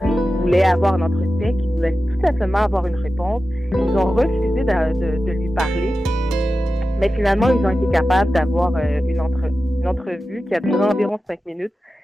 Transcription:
Already playing: fm electric piano F#4 B4
0.02 808-style bass E1, fm electric piano G3 B3
0.06 fm electric piano D4 E4
0.11 fm electric piano A#4
0.17 fm electric piano B4
0.51 808-style bass E2
1.44 808-style bass B1
3.72 808-style bass A1, fm electric piano G3 B4
3.76 fm electric piano C4 E4
3.81 fm electric piano G#4
3.88 fm electric piano A4
5.60 steel-string acoustic guitar C4 A4
6.05 808-style bass A1, steel-string acoustic guitar D4 B4
6.31 steel-string acoustic guitar E4 C5
7.40 fm electric piano G3 B3
7.45 808-style bass C2, fm electric piano C4 E4
7.49 fm electric piano B4
7.90 808-style bass C2
8.83 808-style bass C2
10.64 fm electric piano G3 B3
10.68 fm electric piano D4 F#4
10.73 fm electric piano B4

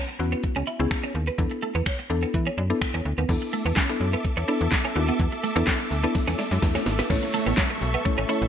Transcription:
0.09 muted clean electric guitar stroke, closed hi-hat
0.19 fm bass E2, synth pluck B3 C#4 E4 F#4
0.32 clean electric guitar B3, closed hi-hat
0.43 muted clean electric guitar stroke, kick, closed hi-hat
0.56 fm bass C#2, clean electric guitar C#4, closed hi-hat
0.67 clean electric guitar E4
0.79 fm bass C#2, synth pluck B3 C#4 E4 G#4, closed hi-hat
0.91 finger snap, kick, closed hi-hat
1.03 clean electric guitar C#4, closed hi-hat
1.15 fm bass D#2, muted clean electric guitar stroke
1.27 clean electric guitar B3, closed hi-hat
1.38 fm bass E2, synth pluck B3 D4 E4 A4, kick, closed hi-hat
1.51 muted clean electric guitar stroke, closed hi-hat
1.63 clean electric guitar A3
1.75 fm bass E2, clean electric guitar B3, closed hi-hat
1.86 clean electric guitar C#4, finger snap, kick, closed hi-hat
1.99 muted clean electric guitar stroke, closed hi-hat
2.10 fm bass E2, synth pluck B3 D4 E4 A4
2.23 clean electric guitar B3, closed hi-hat
2.34 fm bass E3, muted clean electric guitar stroke, kick, closed hi-hat
2.47 clean electric guitar C#4, closed hi-hat
2.58 fm bass F#2, clean electric guitar D4
2.70 synth pluck B3 D4 E4 A4, closed hi-hat
2.82 finger snap, kick, closed hi-hat
2.94 fm bass E2, clean electric guitar C#4, closed hi-hat
3.05 fm bass D2, muted clean electric guitar stroke
3.18 fm bass D#2, clean electric guitar B3, closed hi-hat
3.29 fm bass E2, synth pluck B3 D4 E4 A4, supersaw synth A4 E5 D6, kick, closed hi-hat, crash, shaker
3.41 muted clean electric guitar stroke, closed hi-hat, shaker
3.53 clean electric guitar A3, shaker
3.65 fm bass E2, clean electric guitar B3, closed hi-hat, shaker
3.76 clean electric guitar C#4, kick, snare, clap, closed hi-hat, shaker
3.89 synth pluck B3 D4 E4 A4, muted clean electric guitar stroke, closed hi-hat, shaker
4.00 fm bass F#2, shaker
4.13 clean electric guitar B3, closed hi-hat, shaker
4.24 muted clean electric guitar stroke, kick, closed hi-hat, shaker
4.37 fm bass E2, clean electric guitar C#4, closed hi-hat, shaker
4.48 synth pluck B3 D4 E4 A4, clean electric guitar D4, shaker
4.61 fm bass E2, closed hi-hat, shaker
4.71 kick, snare, clap, closed hi-hat, shaker
4.84 clean electric guitar C#4, closed hi-hat, shaker
4.95 fm bass D#2, synth pluck B3 D4 E4 F#4, muted clean electric guitar stroke
5.08 clean electric guitar B3, closed hi-hat, shaker
5.19 fm bass E2, kick, closed hi-hat, swell, shaker
5.32 muted clean electric guitar stroke, closed hi-hat, shaker
5.43 clean electric guitar A3, open hi-hat, shaker
5.56 fm bass E2, synth pluck B3 D4 E4 A4, clean electric guitar B3, closed hi-hat, shaker
5.67 clean electric guitar C#4, kick, snare, clap, closed hi-hat, shaker
5.79 muted clean electric guitar stroke, closed hi-hat, shaker
5.91 fm bass D2, open hi-hat, shaker
6.03 synth pluck B3 D4 E4 A4, clean electric guitar B3, closed hi-hat, shaker
6.14 muted clean electric guitar stroke, kick, snare, closed hi-hat, shaker
6.27 fm bass E2, clean electric guitar C#4, snare, closed hi-hat, shaker
6.39 clean electric guitar D4, snare, open hi-hat, shaker
6.51 fm bass F#2, snare, closed hi-hat, shaker
6.62 fm bass E2, synth pluck B3 D4 E4 A4, kick, snare, closed hi-hat, shaker
6.75 clean electric guitar C#4, snare, closed hi-hat, shaker
6.86 fm bass G#1, muted clean electric guitar stroke, snare, open hi-hat, shaker
6.99 clean electric guitar B3, snare, closed hi-hat, shaker
7.10 fm bass A1, synth pluck A3 C#4 E4 A4 C#5, supersaw synth A4 E5 C#6, kick, closed hi-hat, crash, downlifter, shaker
7.22 muted clean electric guitar stroke, closed hi-hat, shaker
7.34 clean electric guitar A3, open hi-hat, shaker
7.46 fm bass A1, clean electric guitar B3, closed hi-hat, shaker
7.57 clean electric guitar C#4, kick, snare, clap, closed hi-hat, shaker
7.70 muted clean electric guitar stroke, closed hi-hat, shaker
7.82 fm bass B1, open hi-hat, shaker
7.94 clean electric guitar B3, closed hi-hat, shaker
8.05 synth pluck A3 C#4 E4 A4 C#5, muted clean electric guitar stroke, kick, closed hi-hat, shaker
8.18 fm bass A1, clean electric guitar C#4, closed hi-hat, shaker
8.29 synth pluck A3 C#4 E4 A4 C#5, clean electric guitar E4, open hi-hat, shaker
8.42 fm bass A1, closed hi-hat, shaker

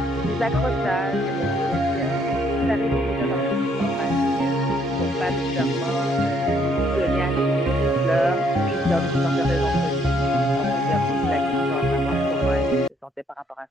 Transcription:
Already playing: synth arpeggio sound C#2, string machine C#3 C#4 F4 A#4, harp C#4 G#4, analog synth lead G#5
0.24 synth arpeggio sound F2, harp G#4
0.39 harp C#4
0.54 synth arpeggio sound C#2, analog synth lead F5
0.69 harp G#4
0.83 synth arpeggio sound C3, harp C#4
1.13 synth arpeggio sound G#3, harp G#4, analog synth lead G5
1.28 harp C#4
1.43 synth arpeggio sound G#2
1.58 harp G#4
1.72 synth arpeggio sound F2, harp C#4, analog synth lead F5
2.02 synth arpeggio sound C#3, harp G#4, analog synth lead F5
2.17 harp C#4
2.32 synth arpeggio sound C#2
2.47 harp G#4
2.62 synth arpeggio sound F2, harp C#4
2.91 synth arpeggio sound C#2, harp G#4, analog synth lead C#5
3.06 harp C#4
3.21 synth arpeggio sound C3
3.36 harp G#4
3.51 synth arpeggio sound G#3, harp C#4
3.80 synth arpeggio sound G#2, harp G#4, analog synth lead F5
3.95 harp C#4
4.10 synth arpeggio sound F2, analog synth lead G#5
4.25 harp G#4
4.40 synth arpeggio sound C#3, harp C#4, analog synth lead A#5
4.70 synth arpeggio sound C#2, harp G#4
4.85 harp C#4
4.99 synth arpeggio sound F2
5.14 harp G#4
5.29 synth arpeggio sound C#2, harp C#4
5.59 synth arpeggio sound C3, harp G#4
5.74 harp C#4
5.88 synth arpeggio sound G#3, analog synth lead F5
6.03 harp G#4
6.18 synth arpeggio sound G#2, harp C#4
6.47 synth arpeggio sound F2, harp G#4, analog synth lead D#5
6.62 harp C#4
6.77 synth arpeggio sound C#2
6.92 harp C#5
7.07 synth arpeggio sound C#2, harp C#4, analog synth lead D#5
7.37 synth arpeggio sound C#3, harp G#4
7.52 harp F4
7.66 synth arpeggio sound C#2, analog synth lead C#5
7.81 harp G#4
7.96 synth arpeggio sound C3, harp C#4
8.25 synth arpeggio sound G#3, harp G#4, analog synth lead F5
8.31 string machine G#4
8.41 harp C#4
8.55 synth arpeggio sound G#2, analog synth lead G5
8.71 harp G#4
8.85 synth arpeggio sound F2, harp C#4
9.14 synth arpeggio sound C#3, harp G#4, analog synth lead F5
9.30 harp C#4
9.44 synth arpeggio sound C#2, analog synth lead G#5
9.60 harp G#4
9.74 synth arpeggio sound F2, harp C#4
10.04 synth arpeggio sound C#2, harp G#4, analog synth lead F5
10.19 harp C#4
10.34 synth arpeggio sound C3
10.49 harp G#4
10.64 synth arpeggio sound G#3, harp C#4, analog synth lead G#5
10.93 synth arpeggio sound G#2, harp G#4
11.08 harp C#4
11.23 synth arpeggio sound F2, analog synth lead F5
11.38 harp G#4
11.53 synth arpeggio sound C#3, harp C#4
11.82 synth arpeggio sound C#2, harp G#4
11.97 harp C#4
12.12 synth arpeggio sound F2, analog synth lead D#5
12.27 harp G#4
12.42 synth arpeggio sound C#2, harp C#4, analog synth lead C#5
12.72 synth arpeggio sound C3, harp G#4

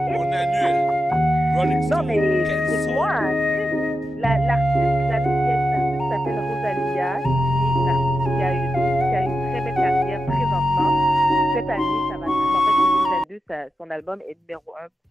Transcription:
Already playing: grand piano C#4 F4 G#4
0.07 grand piano C#4 F4 G#4, flute F5
0.61 grand piano C#4 F4 G#4
1.09 grand piano D#2, flute F#5
1.63 grand piano C4 D#4 G#4
2.15 grand piano C4 D#4 G#4, flute D#5
2.67 grand piano C4 D#4 G#4
3.17 grand piano C4 D#4 G#4, flute D#5
3.71 grand piano C4 D#4 G#4
4.22 grand piano C#2, flute F5
4.75 grand piano C#4 F4 G#4
5.24 grand piano C#4 F4 G#4, flute F#5
5.76 grand piano C#4 F4 G#4
6.00 flute A#5
6.25 grand piano C#4 F4 G#4, flute G#5
6.76 grand piano C#4 F4 G#4
7.25 grand piano F1, flute A#5
7.75 grand piano C#4 F4 G#4
8.19 flute A#5
8.25 grand piano C#4 F4 G#4, flute G#5
8.74 grand piano C#4 F4 G#4, flute F5
9.01 flute F#5
9.26 grand piano C#4 F4 G#4, flute G#5
9.76 grand piano C#4 F4 G#4, flute F#5
10.02 flute G#5
10.27 grand piano F#1, flute A#5
10.78 grand piano C#4 D#4 F#4
11.29 grand piano C#4 D#4 F#4
11.77 grand piano C#4 D#4 F#4, flute C6
12.26 grand piano C#4 D#4 F#4, flute C#6
12.77 grand piano C#4 D#4 F#4
13.05 flute A#5

